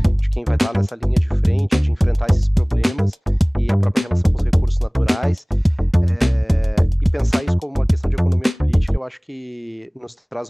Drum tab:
HH |xxxxxxxxx-xxx-xx|xxxxxxxxx-xxx-xx|xxxxxxxxx-xxx-xx|xxxxxxxxxxxxx-xx|
CP |----x-------x---|----x-------x---|----x-------x---|----x-------x---|
SD |----o-------o---|----o-------o---|----o-------o---|----o-------o---|
BD |o-------o-o---o-|o-o-----o-----o-|o-------o-o---o-|o-o-----o-----o-|